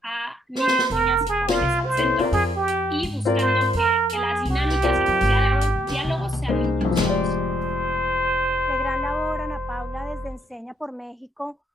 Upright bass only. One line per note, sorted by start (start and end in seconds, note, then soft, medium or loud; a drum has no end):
0.90 1.58 F1 medium
1.61 2.15 C2 medium
2.19 muted upright bass stroke soft
2.32 2.99 F2 medium
3.03 3.70 G#2 medium
3.74 4.42 F2 medium
4.45 4.92 C2 medium
4.95 5.07 F2 medium
5.08 5.20 F#2 medium
5.21 5.71 G#1 medium
5.76 5.89 D2 medium
5.90 6.03 C2 soft
6.04 6.93 C2 medium
6.97 10.30 F1 medium